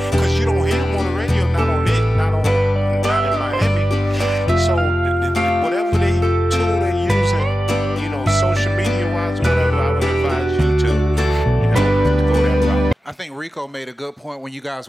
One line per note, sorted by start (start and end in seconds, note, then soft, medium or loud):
0.00 0.12 G2 medium
0.00 0.11 D3 medium
0.00 0.12 G3 medium
0.00 0.12 B3 medium
0.00 0.13 D4 medium
0.00 0.13 G4 medium
0.12 1.25 E1 medium
0.12 0.69 E3 medium
0.12 0.71 G3 medium
0.12 0.71 B3 medium
0.12 0.71 D4 medium
0.12 0.72 G4 medium
0.12 0.97 G4 medium
0.71 1.00 E3 medium
0.71 1.00 G3 medium
0.71 0.99 B3 medium
0.71 0.98 D4 medium
0.71 0.97 G4 medium
0.98 1.28 B3 soft
0.98 1.29 D4 medium
0.98 1.28 G4 medium
1.28 1.83 E1 medium
1.28 1.57 G3 medium
1.28 1.58 B3 medium
1.28 1.57 D4 medium
1.28 1.56 G4 medium
1.57 1.86 B3 soft
1.57 1.86 D4 soft
1.57 1.87 G4 medium
1.57 2.41 A4 medium
1.86 2.13 A1 medium
1.86 2.45 E3 medium
1.86 2.45 G3 medium
1.86 2.45 B3 medium
1.86 2.44 D4 medium
1.86 2.46 G4 medium
2.15 2.42 G1 medium
2.44 3.57 G1 medium
2.44 3.02 G2 medium
2.44 3.02 D3 medium
2.44 3.03 G3 medium
2.44 3.03 B3 medium
2.44 3.03 D4 medium
2.44 3.04 G4 medium
2.44 2.76 B4 medium
2.76 3.02 D5 medium
3.03 3.32 G2 medium
3.03 3.32 D3 medium
3.03 3.33 G3 medium
3.03 3.32 B3 medium
3.03 3.32 D4 medium
3.03 3.30 G4 medium
3.03 3.41 E5 medium
3.31 3.61 G3 soft
3.31 3.62 B3 soft
3.31 3.62 D4 soft
3.31 3.61 G4 soft
3.41 3.52 D5 medium
3.53 3.61 C5 medium
3.61 4.44 G1 medium
3.61 3.91 G3 medium
3.61 3.91 B3 medium
3.61 3.91 D4 medium
3.61 3.89 G4 medium
3.61 4.19 D5 medium
3.91 4.19 G3 soft
3.91 4.20 B3 soft
3.91 4.20 D4 medium
3.91 4.20 G4 medium
4.20 4.49 G2 medium
4.20 4.49 D3 medium
4.20 4.49 G3 medium
4.20 4.49 B3 medium
4.20 4.48 D4 medium
4.20 4.47 G4 medium
4.20 4.49 D5 medium
4.48 5.60 F1 medium
4.48 5.34 F3 medium
4.48 5.34 A3 medium
4.48 5.34 C4 medium
4.48 5.35 F4 medium
4.48 5.36 G4 medium
4.48 4.77 E5 medium
4.78 5.35 F5 loud
5.35 5.64 F3 medium
5.35 5.65 A3 medium
5.35 5.65 C4 medium
5.35 5.64 F4 medium
5.35 5.63 G4 medium
5.35 6.26 F5 medium
5.64 5.93 C4 soft
5.64 5.94 F4 soft
5.64 5.93 G4 soft
5.93 7.05 F1 medium
5.93 6.22 A3 medium
5.93 6.23 C4 medium
5.93 6.22 F4 medium
5.93 6.21 G4 medium
6.22 6.51 C4 soft
6.22 6.52 F4 soft
6.22 6.52 G4 medium
6.22 6.77 A4 medium
6.51 7.09 F3 medium
6.51 7.10 A3 medium
6.51 7.10 C4 medium
6.51 7.11 F4 medium
6.51 7.11 G4 medium
7.09 8.22 G1 medium
7.09 7.67 G2 medium
7.09 7.67 D3 medium
7.09 7.68 G3 medium
7.09 7.68 B3 medium
7.09 7.69 D4 medium
7.09 7.68 G4 medium
7.09 7.40 B4 medium
7.40 7.94 D5 medium
7.68 7.97 G2 medium
7.68 7.97 D3 medium
7.68 7.98 G3 medium
7.68 7.97 B3 medium
7.68 7.96 D4 medium
7.68 7.95 G4 medium
7.96 8.25 G3 soft
7.96 8.26 B3 soft
7.96 8.26 D4 soft
7.96 8.26 G4 medium
8.26 9.39 G1 medium
8.26 8.55 G3 medium
8.26 8.56 B3 medium
8.26 8.55 D4 medium
8.26 8.54 G4 medium
8.26 8.54 E5 loud
8.55 8.85 G3 soft
8.55 8.84 B3 soft
8.55 8.85 D4 soft
8.55 8.85 G4 medium
8.55 9.46 D5 medium
8.84 9.43 G2 medium
8.84 9.43 D3 medium
8.84 9.43 G3 medium
8.84 9.43 B3 medium
8.84 9.45 D4 medium
8.84 9.44 G4 medium
9.42 10.55 E1 medium
9.42 10.00 E3 medium
9.42 10.00 G3 medium
9.42 10.01 B3 medium
9.42 10.01 D4 medium
9.42 10.01 G4 medium
9.42 9.72 B4 medium
9.73 10.01 A4 medium
10.01 10.30 E3 medium
10.01 10.30 G3 medium
10.01 10.30 B3 medium
10.01 10.29 D4 medium
10.01 10.28 G4 medium
10.29 10.60 B3 soft
10.29 10.59 D4 soft
10.29 11.43 F#4 medium
10.29 10.59 G4 soft
10.59 11.42 D2 medium
10.59 10.88 A3 medium
10.59 10.88 D4 medium
10.59 10.87 F#4 medium
10.59 10.86 D5 medium
10.87 11.17 A3 soft
10.87 11.17 D4 soft
10.87 11.17 F#4 soft
10.87 11.17 D5 soft
11.17 11.75 D3 medium
11.17 11.75 E3 medium
11.17 11.76 A3 medium
11.17 11.76 D4 medium
11.17 11.76 F#4 medium
11.17 11.72 A4 medium
11.17 11.76 D5 medium
11.46 11.59 B1 medium
11.61 11.74 A1 medium
11.75 12.03 G1 loud
11.75 12.04 G2 medium
11.75 12.05 D3 medium
11.75 12.93 G3 medium
11.75 12.05 G3 medium
11.75 12.93 B3 medium
11.75 12.05 B3 medium
11.75 12.93 D4 medium
11.75 12.73 D4 medium
11.75 12.04 D4 medium
11.75 12.93 G4 medium
11.75 12.74 G4 medium
11.75 12.93 G4 medium
11.75 12.93 B4 loud
11.75 12.74 B4 medium
11.75 12.03 B4 medium
12.05 12.87 D2 medium
12.05 12.33 G3 soft
12.05 12.33 B3 medium
12.05 12.34 D4 soft
12.05 12.33 B4 medium
12.34 12.62 G3 medium
12.34 12.62 B3 medium
12.34 12.61 D4 medium
12.34 12.60 B4 medium
12.62 12.93 G3 medium
12.62 12.93 B3 medium
12.62 12.93 D4 medium
12.62 12.93 B4 medium